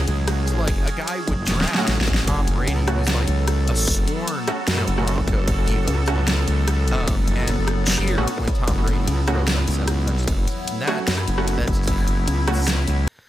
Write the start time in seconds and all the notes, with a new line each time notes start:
Already playing: F#3 C#4 G#4
0.08 C#2, closed hi-hat
0.28 cross-stick, closed hi-hat, ride
0.48 closed hi-hat
0.68 F#1, kick, closed hi-hat, ride
0.88 closed hi-hat
1.08 closed hi-hat, ride
1.27 F#1, kick, closed hi-hat
1.48 snare, closed hi-hat, ride
1.61 snare
1.68 closed hi-hat
1.74 A3 C#4 F#4, snare
1.88 A1, snare, closed hi-hat, ride
1.98 kick, snare
2.08 kick, closed hi-hat
2.14 snare
2.27 F#1 B3 A4, kick, closed hi-hat, ride
2.48 F#1, closed hi-hat
2.67 C#2, closed hi-hat, ride
2.87 A3 C#4 F#4, cross-stick, closed hi-hat
3.08 cross-stick, snare, closed hi-hat, ride
3.28 C#2, closed hi-hat
3.48 cross-stick, closed hi-hat, ride
3.68 closed hi-hat
3.88 F#1, kick, closed hi-hat, ride
4.08 closed hi-hat
4.28 closed hi-hat, ride
4.47 A3 C#4 F#4, cross-stick, closed hi-hat
4.68 F#2, snare, closed hi-hat, ride
4.78 cross-stick
4.88 F#1, closed hi-hat
4.98 A3 C#4 F#4, cross-stick
5.08 closed hi-hat, ride
5.18 kick
5.28 kick, closed hi-hat
5.48 F#1, kick, closed hi-hat, ride
5.68 F#1, closed hi-hat
5.88 C#2, closed hi-hat, ride
6.07 A3 C#4 F#4, cross-stick, closed hi-hat
6.28 cross-stick, snare, closed hi-hat, ride
6.48 C#2, closed hi-hat
6.68 cross-stick, closed hi-hat, ride
6.88 closed hi-hat
7.08 F#1, kick, closed hi-hat, ride
7.28 F#1, closed hi-hat
7.48 F#1, closed hi-hat, ride
7.58 F#1
7.68 cross-stick, closed hi-hat
7.88 snare, closed hi-hat, ride
7.98 F#1, cross-stick
8.08 closed hi-hat
8.18 A1 A3 C#4 F#4, cross-stick
8.28 closed hi-hat, ride
8.38 kick
8.48 kick, closed hi-hat
8.68 F#1 E4, kick, closed hi-hat, ride
8.87 F#1, closed hi-hat
9.07 C#2, closed hi-hat, ride
9.27 A3 C#4 F#4, cross-stick, closed hi-hat
9.48 cross-stick, snare, closed hi-hat, ride
9.68 C#2, closed hi-hat
9.88 cross-stick, closed hi-hat, ride
10.08 C2, closed hi-hat
10.28 F#1, kick, closed hi-hat, ride
10.48 closed hi-hat
10.68 closed hi-hat, ride
10.88 A3 C#4 F#4, cross-stick, closed hi-hat
11.08 F#2, snare, closed hi-hat, ride
11.18 cross-stick
11.28 F#1, closed hi-hat
11.38 A3 C#4 F#4, cross-stick
11.48 closed hi-hat, ride
11.58 kick
11.68 kick, closed hi-hat
11.88 F#1, kick, closed hi-hat, ride
12.08 F#1, closed hi-hat
12.28 C#2, closed hi-hat, ride
12.47 A3 C#4 F#4, cross-stick, closed hi-hat
12.68 cross-stick, snare, closed hi-hat, ride
12.88 C#2, closed hi-hat